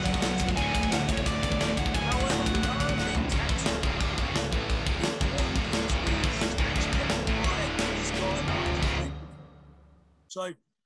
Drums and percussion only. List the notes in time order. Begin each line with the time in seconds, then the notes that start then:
0.06 kick, ride
0.14 kick
0.22 snare, ride
0.40 kick, ride
0.49 kick
0.57 kick, ride
0.75 kick, ride
0.83 kick
0.92 snare, ride
1.09 kick, ride
1.17 kick
1.26 kick, ride
1.43 kick, ride
1.52 kick
1.61 snare, ride
1.77 kick, ride
1.86 kick
1.95 kick, ride
2.12 kick, ride
2.20 kick
2.30 snare, ride
2.46 kick, ride
2.55 kick
2.63 kick, ride
2.80 kick, ride
2.89 kick
2.98 snare
3.15 floor tom
3.32 kick, china
3.49 kick
3.66 snare, china
3.83 kick
4.00 kick, china
4.18 kick
4.35 snare, china
4.53 kick
4.70 kick, china
4.87 kick
5.03 snare, china
5.21 kick
5.38 kick, china
5.56 kick
5.73 snare, china
5.90 kick
6.07 kick, china
6.24 kick
6.41 snare, china
6.58 kick
6.76 kick, china
6.93 kick
7.10 snare, china
7.27 kick
7.44 kick, china
7.79 snare, china
8.14 snare
8.31 high tom
8.48 mid tom
8.66 floor tom
8.83 kick, china